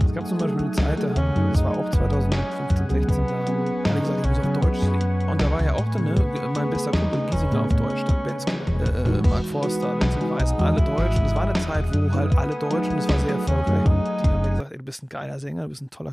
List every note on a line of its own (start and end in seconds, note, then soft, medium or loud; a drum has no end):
0.00 0.35 F#3 medium
0.00 0.35 A3 medium
0.00 3.05 A3 medium
0.00 0.35 D#4 medium
0.00 0.35 G#4 medium
0.00 5.74 F#5 medium
0.00 9.20 G#5 medium
0.00 3.05 D#6 medium
0.00 kick loud
0.00 closed hi-hat medium
0.21 closed hi-hat soft
0.39 0.93 F#3 medium
0.39 0.93 A3 medium
0.39 0.93 D#4 medium
0.39 0.93 G#4 medium
0.39 closed hi-hat medium
0.59 muted fretless electric bass stroke soft
0.59 closed hi-hat soft
0.78 0.91 C#2 loud
0.78 snare loud
0.78 closed hi-hat medium
0.96 1.11 F#3 medium
0.96 1.11 A3 medium
0.96 1.11 D#4 medium
0.96 1.11 G#4 loud
0.96 closed hi-hat soft
1.16 1.29 D#2 loud
1.16 1.57 C#4 loud
1.16 closed hi-hat medium
1.34 1.48 F#2 medium
1.34 2.84 F#3 medium
1.34 2.85 A3 medium
1.34 2.85 D#4 medium
1.34 2.86 G#4 loud
1.34 closed hi-hat soft
1.55 1.68 F#2 medium
1.55 1.95 D#4 loud
1.55 kick loud
1.55 closed hi-hat medium
1.74 closed hi-hat soft
1.93 2.41 F#1 loud
1.93 2.32 B3 loud
1.93 kick loud
1.93 closed hi-hat medium
2.13 closed hi-hat soft
2.32 2.86 C#4 loud
2.32 snare loud
2.32 closed hi-hat medium
2.52 closed hi-hat soft
2.70 2.83 F#2 loud
2.70 kick medium
2.70 closed hi-hat medium
2.89 3.02 C#2 loud
2.89 3.42 F#3 medium
2.89 3.42 B3 medium
2.89 3.43 C#4 medium
2.89 3.43 G#4 medium
2.89 closed hi-hat soft
3.09 3.22 C#2 loud
3.09 3.87 B3 loud
3.09 5.76 B4 medium
3.09 9.20 C#6 medium
3.09 kick loud
3.09 closed hi-hat medium
3.28 closed hi-hat soft
3.46 4.00 F#3 medium
3.46 4.01 B3 medium
3.46 4.01 C#4 medium
3.46 4.01 G#4 medium
3.46 closed hi-hat medium
3.67 closed hi-hat soft
3.85 3.99 G#2 loud
3.85 4.25 D#4 loud
3.85 snare loud
3.85 closed hi-hat medium
4.05 4.19 F#3 medium
4.05 4.19 B3 medium
4.05 4.19 C#4 medium
4.05 4.20 G#4 loud
4.05 closed hi-hat soft
4.24 4.37 B1 loud
4.24 4.64 C#4 medium
4.24 closed hi-hat medium
4.43 4.56 C#3 medium
4.43 5.75 F#3 medium
4.43 5.76 B3 medium
4.43 5.76 C#4 medium
4.43 5.77 G#4 loud
4.43 closed hi-hat soft
4.62 5.78 B3 medium
4.62 muted fretless electric bass stroke soft
4.62 kick loud
4.62 closed hi-hat medium
4.82 5.41 F#2 medium
4.82 snare soft
4.82 closed hi-hat soft
5.01 closed hi-hat medium
5.21 closed hi-hat soft
5.40 5.53 C#2 medium
5.40 snare loud
5.40 closed hi-hat medium
5.59 5.72 C#2 medium
5.59 closed hi-hat soft
5.78 6.25 A2 medium
5.78 9.21 B4 medium
5.78 closed hi-hat medium
5.97 6.50 C#3 medium
5.97 6.50 A3 medium
5.97 6.51 B3 medium
5.97 6.51 G#4 loud
5.97 closed hi-hat soft
6.16 6.95 B3 loud
6.16 kick loud
6.16 closed hi-hat medium
6.36 closed hi-hat soft
6.54 7.08 C#3 medium
6.54 7.09 A3 medium
6.54 7.09 B3 medium
6.54 7.09 G#4 medium
6.54 closed hi-hat loud
6.75 muted fretless electric bass stroke soft
6.75 closed hi-hat soft
6.93 7.06 E2 loud
6.93 7.33 D#4 loud
6.93 snare loud
6.93 closed hi-hat medium
7.13 7.27 C#3 medium
7.13 7.27 A3 medium
7.13 7.27 B3 medium
7.13 7.27 G#4 loud
7.13 snare soft
7.13 closed hi-hat soft
7.32 7.45 E1 loud
7.32 7.70 C#4 loud
7.32 closed hi-hat medium
7.50 7.64 A2 medium
7.50 9.00 C#3 loud
7.50 9.01 A3 medium
7.50 9.01 B3 medium
7.50 9.01 G#4 loud
7.50 closed hi-hat soft
7.70 7.83 A2 medium
7.70 8.82 C#4 loud
7.70 kick loud
7.70 closed hi-hat medium
7.90 closed hi-hat soft
8.09 kick loud
8.09 closed hi-hat medium
8.29 closed hi-hat soft
8.47 snare loud
8.47 closed hi-hat medium
8.47 high tom medium
8.67 9.14 E1 medium
8.67 closed hi-hat soft
8.67 high tom medium
8.86 kick medium
8.86 closed hi-hat medium
9.05 9.58 E3 medium
9.05 9.58 G#3 medium
9.05 9.58 D#4 medium
9.05 9.59 F#4 loud
9.05 closed hi-hat soft
9.05 mid tom medium
9.24 9.37 E1 medium
9.24 9.40 B3 medium
9.24 11.91 G#4 medium
9.24 14.61 F#5 medium
9.24 14.61 D#6 medium
9.24 kick loud
9.24 closed hi-hat medium
9.24 crash loud
9.44 closed hi-hat soft
9.62 10.16 E3 medium
9.62 10.16 G#3 medium
9.62 10.40 B3 loud
9.62 10.16 D#4 medium
9.62 10.17 F#4 loud
9.62 closed hi-hat loud
9.82 closed hi-hat soft
10.01 10.14 B1 loud
10.01 snare loud
10.01 closed hi-hat medium
10.20 10.34 E3 medium
10.20 10.35 G#3 medium
10.20 10.35 D#4 medium
10.20 10.35 F#4 loud
10.20 closed hi-hat soft
10.39 10.52 B1 loud
10.39 10.79 D#4 loud
10.39 closed hi-hat loud
10.57 10.72 E2 medium
10.57 11.90 E3 loud
10.57 11.91 G#3 medium
10.57 11.92 F#4 loud
10.57 11.91 D#5 medium
10.57 closed hi-hat soft
10.77 11.93 E4 loud
10.77 muted fretless electric bass stroke soft
10.77 kick loud
10.77 closed hi-hat medium
10.98 11.55 G#1 medium
10.98 snare soft
10.98 closed hi-hat soft
11.16 kick medium
11.16 closed hi-hat loud
11.36 closed hi-hat soft
11.55 11.68 E1 medium
11.55 snare loud
11.55 closed hi-hat medium
11.75 11.87 E1 medium
11.75 closed hi-hat soft
11.93 12.41 F#2 medium
11.93 14.61 A3 medium
11.93 14.61 G#5 medium
11.93 closed hi-hat medium
12.12 12.26 F#3 medium
12.12 12.27 A3 medium
12.12 12.27 D#4 medium
12.12 12.27 B4 medium
12.12 closed hi-hat soft
12.32 12.68 B3 loud
12.32 kick loud
12.32 closed hi-hat medium
12.52 closed hi-hat soft
12.70 13.24 F#3 medium
12.70 13.24 A3 medium
12.70 13.43 B3 loud
12.70 13.24 D#4 medium
12.70 13.24 G#4 loud
12.70 closed hi-hat medium
12.90 muted fretless electric bass stroke soft
12.90 closed hi-hat soft
13.09 13.22 C#2 loud
13.09 snare loud
13.09 closed hi-hat medium
13.28 13.42 F#3 loud
13.28 13.42 A3 medium
13.28 13.42 D#4 medium
13.28 13.43 G#4 loud
13.28 closed hi-hat soft
13.47 13.60 D#2 loud
13.47 13.87 C#4 loud
13.47 closed hi-hat loud
13.66 13.79 F#2 medium
13.66 14.61 F#3 loud
13.66 14.61 A3 medium
13.66 14.61 D#4 medium
13.66 14.61 G#4 loud
13.66 closed hi-hat soft
13.86 13.99 F#2 medium
13.86 14.61 D#4 loud
13.86 kick loud
13.86 closed hi-hat medium
14.05 closed hi-hat soft
14.24 14.61 F#1 loud
14.24 kick loud
14.24 closed hi-hat loud
14.44 closed hi-hat soft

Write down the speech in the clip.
Ne? Es gab zum Beispiel eine Zeit, da haben, das war auch 2015, 16, da haben alle gesagt, ich muss auf Deutsch singen. Und da war ja auch dann ne, mein bester Kumpel Giesinger auf Deutsch, dann Bensko, äh, äh, Mark Forster, Vincent Weiss, alle Deutsch. Und es war eine Zeit, wo halt alle Deutsch und es war sehr erfolgreich und die haben mir gesagt, ey, du bist ein geiler geiler Sänger, du bist ein toller